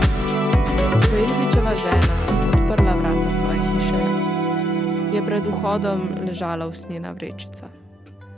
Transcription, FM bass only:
0.00 0.25 A1 medium
0.53 0.64 A1 loud
0.67 0.87 A1 medium
0.92 1.01 A2 medium
1.92 2.25 E2 medium
2.28 2.49 E1 medium
2.53 2.68 E1 loud
2.78 3.99 E1 loud

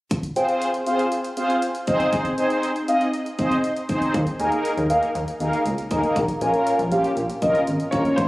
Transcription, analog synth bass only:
4.14 4.24 D#2 loud
4.40 4.49 D#2 loud
4.77 4.87 D#2 medium
4.90 4.99 D#2 loud
5.15 5.25 D#2 loud
5.40 5.50 D#2 medium
5.66 5.75 C#2 medium
5.91 6.01 D#2 medium
6.16 6.26 A#1 loud
6.41 6.51 A#1 medium
6.79 6.89 A#1 loud
6.92 7.01 A#1 medium
7.17 7.26 A#1 loud
7.42 7.52 A#1 medium
7.67 7.77 G#1 medium
7.93 8.02 A#1 medium
8.18 8.27 F1 loud

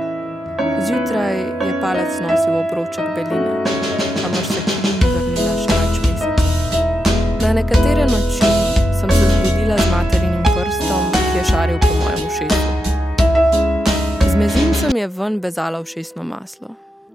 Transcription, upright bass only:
5.01 5.57 E1 medium
5.70 5.98 E1 loud
6.04 6.32 F#1 medium
6.37 6.66 E1 loud
6.71 6.99 E1 medium
7.05 7.33 E1 medium
7.40 7.68 E1 loud
7.74 8.30 E1 loud
8.42 8.70 E1 loud
8.76 9.04 F#1 loud
9.09 9.38 E1 loud
9.44 9.72 E1 loud
9.78 10.06 E1 loud
10.13 10.40 E1 loud
10.46 11.02 C#2 loud
11.14 11.42 C#2 loud
11.48 11.76 D#2 medium
11.82 12.10 C#2 loud
12.16 12.44 C#2 medium
12.51 12.79 C#2 loud
12.85 13.13 C#2 loud
13.18 13.74 C#2 loud
13.87 14.15 C#2 loud
14.21 14.49 D#2 medium
14.54 14.82 C#2 loud
14.88 14.92 C#2 medium

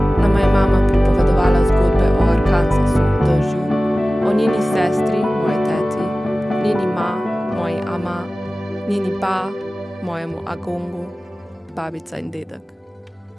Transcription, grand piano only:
0.00 0.14 G2 medium
0.00 0.18 B3 medium
0.00 0.18 G4 medium
0.00 0.12 A4 medium
0.00 2.21 B4 medium
0.18 0.37 B3 medium
0.18 0.37 G4 medium
0.18 0.37 D5 medium
0.43 0.62 B3 loud
0.43 0.62 G4 medium
0.43 0.62 D5 loud
0.68 0.87 B3 medium
0.68 0.87 G4 medium
0.68 0.88 D5 medium
0.93 1.12 B3 medium
0.93 1.12 G4 medium
0.93 1.13 D5 medium
1.18 1.37 B3 medium
1.18 1.38 G4 medium
1.18 1.38 A4 medium
1.43 2.16 G2 medium
1.43 1.62 B3 medium
1.43 1.63 G4 medium
1.43 1.63 A4 loud
1.68 1.88 B3 medium
1.68 1.88 G4 medium
1.68 1.88 E5 medium
1.94 2.13 B3 medium
1.94 2.14 G4 medium
1.94 2.14 D5 medium
2.20 2.39 B3 medium
2.20 2.39 G4 medium
2.20 2.39 B4 medium
2.45 2.64 B3 medium
2.45 2.64 G4 medium
2.45 2.64 D5 loud
2.69 2.89 B3 medium
2.69 2.89 G4 medium
2.69 2.89 B4 medium
2.95 3.14 B3 medium
2.95 3.14 G4 medium
2.95 3.15 A4 medium
3.20 3.92 D3 medium
3.20 3.61 A3 medium
3.20 3.61 F#4 medium
3.20 3.61 D5 medium
3.70 3.89 A3 medium
3.70 3.90 F#4 medium
3.70 3.90 D5 medium
3.96 4.15 A3 medium
3.96 4.16 F#4 medium
3.96 4.16 E5 medium
4.21 4.40 A3 medium
4.21 4.41 F#4 medium
4.21 4.41 C5 medium
4.47 4.66 A3 medium
4.47 4.66 F#4 medium
4.47 4.67 D5 medium
4.72 4.91 A3 medium
4.72 4.91 F#4 medium
4.72 4.92 D5 medium
4.97 5.16 A3 medium
4.97 5.16 F#4 medium
4.97 5.17 E5 medium
5.23 5.95 D3 medium
5.23 5.42 A3 medium
5.23 5.42 F#4 medium
5.23 5.42 B4 medium
5.47 5.67 A3 medium
5.47 5.67 F#4 medium
5.47 5.67 D5 medium
5.74 5.92 A3 medium
5.74 5.93 F#4 medium
5.74 5.93 D5 medium
5.99 6.18 A3 medium
5.99 6.18 F#4 medium
5.99 6.18 D5 medium
6.25 6.43 A3 medium
6.25 6.43 F#4 medium
6.25 6.44 D5 medium
6.50 6.68 A3 medium
6.50 6.69 F#4 medium
6.50 6.69 D5 medium
6.74 6.93 A3 medium
6.74 6.93 F#4 medium
6.74 6.94 B4 medium
6.99 7.18 A3 medium
6.99 7.19 F#4 medium
6.99 7.19 B4 medium
7.25 7.44 A3 medium
7.25 7.44 F#4 medium
7.25 7.44 E5 medium
7.48 11.48 G2 medium
7.48 11.46 B3 medium
7.48 11.48 G4 medium
7.53 11.51 D5 medium

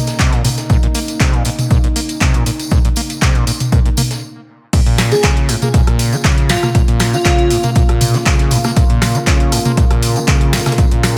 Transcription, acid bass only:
0.19 0.34 C3 loud
0.33 0.42 A#2 loud
0.44 0.49 A#2 medium
0.70 0.77 A#2 loud
0.83 0.87 A#2 medium
0.95 0.99 A#3 medium
1.20 1.35 C3 loud
1.33 1.43 A#2 loud
1.45 1.50 A#2 medium
1.71 1.78 A#2 loud
1.84 1.88 A#2 medium
1.96 2.00 A#3 medium
2.21 2.36 C3 loud
2.34 2.44 A#2 loud
2.46 2.51 A#2 medium
2.71 2.79 A#2 loud
2.85 2.89 A#2 medium
2.97 3.01 A#3 medium
3.22 3.37 C3 loud
3.35 3.45 A#2 loud
3.47 3.51 A#2 medium
3.72 3.80 A#2 loud
3.86 3.89 A#2 medium
3.97 4.02 A#3 medium
4.73 4.80 A#2 medium
4.86 5.13 A#2 medium
5.12 5.16 F3 loud
5.24 5.50 C#3 medium
5.49 5.56 G#2 medium
5.62 5.69 A#3 medium
5.74 5.81 A#2 medium
5.87 6.14 A#2 medium
6.12 6.16 F3 loud
6.24 6.51 C#3 medium
6.50 6.57 G#2 medium
6.63 6.69 A#3 medium
6.75 6.82 A#2 medium
6.88 7.15 A#2 medium
7.13 7.17 F3 loud
7.25 7.52 C#3 medium
7.50 7.58 G#2 medium
7.64 7.70 A#3 medium
7.76 7.83 A#2 medium
7.89 8.16 A#2 medium
8.14 8.18 F3 loud
8.26 8.53 C#3 medium
8.51 8.59 G#2 medium
8.65 8.71 A#3 medium
8.77 8.84 A#2 medium
8.90 9.16 A#2 medium
9.15 9.19 F3 loud
9.27 9.54 C#3 medium
9.52 9.59 G#2 medium
9.65 9.72 A#3 medium
9.77 9.85 A#2 medium
9.91 10.17 A#2 medium
10.16 10.20 F3 loud
10.28 10.54 C#3 medium
10.53 10.60 G#2 medium
10.66 10.73 A#3 medium
10.78 10.85 A#2 medium
10.91 11.17 A#2 medium

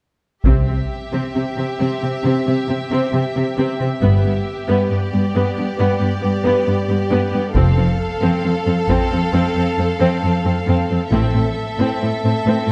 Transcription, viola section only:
0.45 0.66 C4 soft
0.67 0.75 C4 soft
1.12 1.33 C4 soft
1.34 1.42 C4 soft
1.57 1.65 C4 soft
1.79 2.00 C4 soft
2.02 2.10 C4 soft
2.25 2.45 C4 soft
2.47 2.55 C4 soft
2.69 2.77 C4 soft
2.91 3.12 C4 soft
3.14 3.22 C4 soft
3.36 3.44 C4 soft
3.57 3.78 C4 soft
3.79 3.87 C4 soft
4.01 4.22 B3 soft
4.23 4.31 B3 soft
4.67 4.88 B3 soft
4.90 4.98 B3 soft
5.13 5.21 B3 soft
5.34 5.55 B3 soft
5.57 5.65 B3 soft
5.78 5.98 B3 soft
6.00 6.08 B3 soft
6.21 6.29 B3 soft
6.44 6.65 B3 medium
6.66 6.74 B3 soft
6.89 6.97 B3 soft
7.10 7.31 B3 medium
7.32 7.40 B3 soft
7.55 7.75 C4 soft
7.76 7.84 C4 soft
8.21 8.42 C4 soft
8.44 8.52 C4 soft
8.66 8.74 C4 soft
8.89 9.10 C4 medium
9.11 9.19 C4 soft
9.33 9.54 C4 medium
9.56 9.64 C4 soft
9.78 9.86 C4 soft
9.99 10.20 C4 medium
10.22 10.30 C4 soft
10.45 10.53 C4 soft
10.67 10.88 C4 soft
10.90 10.98 C4 soft
11.13 11.33 C4 medium
11.34 11.42 C4 soft
11.79 11.99 C4 soft
12.01 12.09 C4 soft
12.24 12.32 C4 soft
12.46 12.67 C4 soft
12.68 12.71 C4 soft

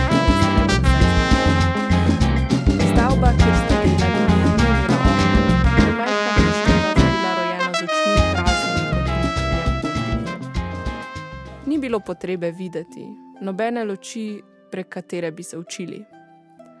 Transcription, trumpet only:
0.08 0.68 E4 loud
0.68 0.76 G4 loud
0.84 2.60 C4 loud
3.41 3.68 A#3 medium
3.71 3.84 G#3 medium
4.00 4.30 A#3 medium
4.28 4.57 G#3 medium
4.58 4.86 A#3 loud
4.89 5.60 C4 loud
5.64 6.05 A#3 medium
6.06 6.67 G#3 loud
6.65 6.95 D#4 loud
6.96 7.52 E4 loud
7.59 7.66 C5 loud
7.74 7.80 E5 loud
7.88 8.30 D#5 loud
8.35 8.41 F5 medium
8.47 8.94 F5 loud
8.92 9.07 D#5 medium
9.08 9.79 E5 loud
9.84 10.14 E5 loud
10.26 10.33 C5 medium
10.42 12.17 C5 medium

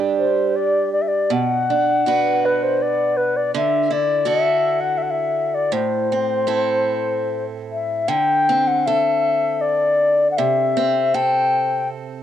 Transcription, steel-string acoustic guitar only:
0.00 0.25 D3 medium
0.00 1.32 G3 medium
0.00 1.70 D4 soft
0.00 1.40 G4 soft
1.30 3.53 B2 medium
1.70 2.06 D4 soft
2.06 3.90 D4 soft
2.06 3.93 F#4 soft
2.06 3.61 B4 medium
3.54 5.73 D3 medium
3.90 4.25 E4 medium
4.25 6.12 E4 medium
4.25 5.80 F#4 medium
4.25 6.47 A4 soft
5.72 8.08 A2 medium
6.12 6.46 C4 soft
6.47 8.49 C4 soft
6.47 8.16 E4 soft
6.47 8.87 A4 medium
8.08 10.38 D3 medium
8.49 10.76 C4 soft
8.87 11.14 A4 medium
10.38 12.23 C3 medium
10.77 12.23 C4 medium
11.14 12.23 A4 medium

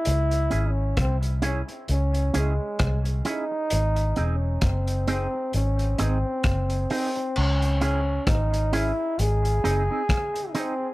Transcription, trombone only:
0.00 0.71 E4 loud
0.70 0.99 C#4 medium
1.01 1.17 C4 medium
1.45 1.61 C#4 medium
1.92 2.40 C#4 medium
2.38 3.03 G#3 medium
3.28 4.29 D#4 loud
4.35 4.66 C#4 medium
4.64 5.09 C4 medium
5.10 5.51 C4 medium
5.56 5.97 C#4 medium
6.02 6.88 C4 medium
6.92 7.39 C4 medium
7.37 7.82 C#4 loud
7.84 8.31 C#4 loud
8.29 8.76 D#4 medium
8.75 9.21 E4 loud
9.20 10.57 G#4 loud
10.56 10.88 C4 loud

